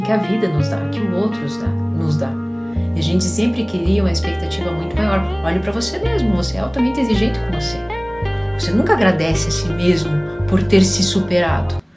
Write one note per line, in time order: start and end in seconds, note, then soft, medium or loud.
0.00 0.55 C3 medium
0.00 2.73 D3 medium
0.00 2.73 A#3 medium
0.00 0.22 G#4 medium
0.00 2.73 G#4 medium
0.00 2.73 A#4 medium
0.23 0.58 F4 medium
0.58 1.64 G#2 medium
0.58 0.95 C#4 medium
0.97 1.31 A#3 medium
1.32 3.46 A#3 medium
1.66 2.73 G2 medium
2.75 3.82 F2 medium
2.75 7.08 G#3 medium
2.75 7.08 C4 medium
2.75 7.08 D4 medium
2.75 7.09 A#4 medium
3.85 4.91 D#2 medium
4.24 4.59 G4 medium
4.61 4.95 F4 medium
4.94 6.00 D2 medium
4.94 5.33 F4 medium
5.33 6.03 G4 medium
6.04 7.09 C2 medium
6.04 6.40 F4 medium
6.79 7.13 A#4 medium
7.11 8.19 A#1 medium
7.11 7.48 D#4 medium
7.11 7.48 A4 medium
7.11 7.49 B4 medium
7.11 7.49 C#5 medium
7.16 7.50 G4 medium
7.47 11.44 G#3 medium
7.47 11.44 D4 medium
7.47 11.44 A#4 medium
7.47 11.44 C5 medium
7.53 7.86 F4 medium
7.90 8.23 A#4 medium
8.22 9.28 G1 medium
8.22 8.59 G4 medium
8.63 8.96 F4 medium
8.98 9.32 A#4 medium
9.30 10.36 G#1 medium
9.35 9.68 G4 medium
9.70 10.04 F4 medium
10.05 11.79 F4 medium
10.39 11.45 G1 medium
11.47 11.79 F1 medium
11.47 11.79 C4 medium
11.47 11.79 D#4 medium
11.47 11.79 F4 medium
11.47 11.79 G#4 medium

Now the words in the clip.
que a vida nos dá, que o outro nos dá. E a gente sempre queria uma expectativa muito maior. Olhe para você mesmo, você é altamente exigente com você. Você nunca agradece a si mesmo por ter se superado.